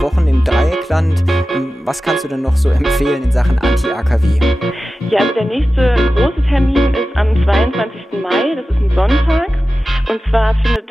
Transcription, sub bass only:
0.12 C#2
0.51 C#2
0.91 F2
2.47 C#2
2.86 F1
3.24 A#1
3.64 A#1
4.02 C#2
5.59 A#1
6.37 A#1
6.76 A#1
7.15 C#2
8.70 A#1
9.48 F1
9.87 F1
10.26 G#1

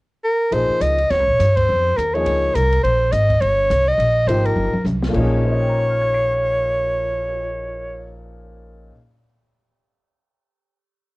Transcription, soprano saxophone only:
0.24 A#4
0.53 C5
0.82 D#5
1.11 C#5
1.56 C5
1.97 A#4
2.14 C#5
2.55 A#4
2.83 C5
3.12 D#5
3.41 C#5
3.88 D#5
4.27 C5
4.46 A#4
5.15 C#5

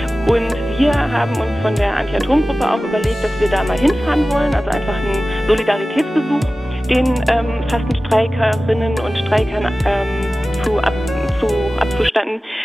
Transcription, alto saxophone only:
Already playing: E4
2.20 G4
2.77 A#4
2.84 A4
3.68 B4
4.32 C#5
4.75 A4
6.01 F#4
8.98 G4
9.61 A4
10.45 B4
11.08 C#5
11.50 B4

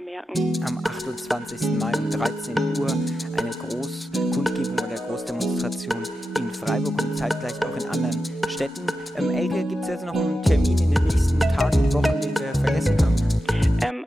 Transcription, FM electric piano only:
0.34 E3 G#3 B3 F#4
1.61 D#3 G#3 C#4 G#4
1.92 D#3 G#3 C#4 D#4
2.55 D#3 G#3 C#4 G#4
2.87 E3 B3 C#4 A4
4.13 F#3 B3 D#4 B4
4.45 F#3 B3 D#4 A4
4.78 F#5
4.96 D#5
5.09 C#5
5.28 B4
5.40 F#3 B3 E4 G#4
6.66 D#3 G#3 C#4 G#4
6.97 D#3 G#3 C#4 G#4
7.30 D#5
7.49 C#5
7.62 B4
7.80 G#4
7.92 E3 B3 C#4 A4
9.19 F#3 B3 D#4 B4
9.50 F#3 B3 D#4 C#5 G#5
9.83 F#5
10.13 F#3 B3 D#4 B4 F#5
10.45 F#3 B3 E4 G#4
11.71 D#3 G#3 C#4 G#4
12.03 D#3 G#3 C#4 D#4
12.66 D#3 G#3 C#4 G#4
12.98 E3 B3 C#4 A4

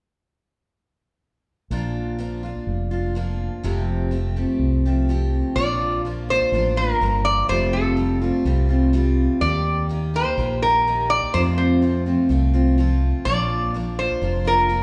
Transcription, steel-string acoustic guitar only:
1.71 A#2 F3 A#3 D4 F4
2.18 F3 A#3 D4 F4
2.43 A#3 D4 F4
2.91 A#3 D4 F4
3.15 F3 A#3 D4 F4
3.63 F2 C3 F3 A3 C4 G4
4.11 F3 A3 C4 G4
4.36 F3 A3 C4 G4
4.86 F3 A3 C4 G4
5.09 F3 A3 C4 G4
5.57 A#2 F3 A#3 D4 F4
6.05 F3 A#3 D4 F4
6.29 A#3 D4 F4
6.53 F3 A#3 D4 F4
6.76 A#3 D4 F4
7.01 F3 A#3 D4 F4
7.48 F2 C3 G3 A3 C4 F4
7.97 G3 A3 C4 F4
8.21 G3 A3 C4 F4
8.45 G3 A3 C4 F4
8.69 G3 A3 C4 F4
8.93 G3 A3 C4 F4
9.41 D#3 A#3 D#4 G4
9.89 D#3 A#3 D#4 G4
10.14 A#3 D#4 G4
10.38 D#3 A#3 D#4 G4
10.62 A#3 D#4 G4
10.87 D#3 A#3 D#4 G4
11.34 F2 C3 F3 A3 C4 F4
11.82 F3 A3 C4 F4
12.06 F3 A3 C4 F4
12.29 F3 A3 C4 F4
12.54 F3 A3 C4 F4
12.78 F3 A3 C4 F4
13.26 A#2 F3 A#3 D4 F4
13.74 F3 A#3 D4 F4
13.99 A#3 D4 F4
14.22 F3 A#3 D4 F4
14.45 A#3 D4 F4
14.69 F3 A#3 D4 F4

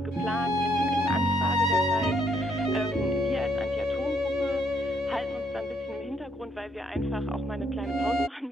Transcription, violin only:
0.16 G#5
1.07 A#5
2.03 D#5
2.12 F5
2.19 D#5
2.27 F5
2.34 D#5
2.42 F5
2.50 D#5
2.58 F5
2.65 D#5
2.97 C#5
7.88 F5

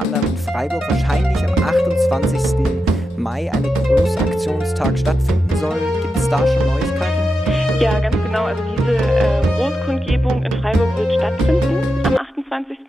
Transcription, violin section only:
5.51 G#4
5.72 A#4
6.15 A#4
6.38 C5
6.81 C#5
7.02 D#5
7.48 D#5
8.13 G#4
8.34 A#4
8.55 G#4
8.78 A#4
9.00 C5
9.43 D#5
10.74 A#4
10.96 C5
11.18 A#4
11.41 C5
11.62 C#5
12.06 C5

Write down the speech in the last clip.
anderem in Freiburg wahrscheinlich am 28. Mai eine große Großaktionstag stattfinden soll. Gibt es da schon Neuigkeiten? Ja, ganz genau. Also diese äh, Großkundgebung in Freiburg wird stattfinden am 28.